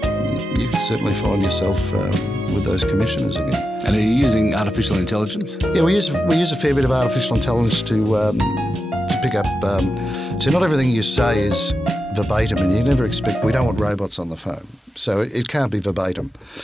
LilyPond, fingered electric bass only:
\new Staff \with { instrumentName = "Fingered electric bass" } { \clef bass \time 4/4 \key ees \dorian \tempo 4 = 86 aes,,8 r16 bes,,16 r8 aes,,8 e,,8 fis,,8 aes,,8 d,8 | ees,8 r16 des,16 r8 bes,,8 ees,8 r16 des,8 r8. | ees,8 r16 f,16 r8 des,8 r8 des,8 a,,8 g,,8 | aes,,8 r16 ges,,16 r8 f,,8 bes,,8 r16 aes,,8 r8. |
des,8 r16 ees,16 r8 des,8 ees,8 bes,,8 r16 des,16 des,16 d,16 | }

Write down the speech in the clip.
you could certainly find yourself um, with those commissioners again. And are you using artificial intelligence? Yeah, we use we use a fair bit of artificial intelligence to um, to pick up. Um, so not everything you say is verbatim, and you never expect. We don't want robots on the phone, so it, it can't be verbatim.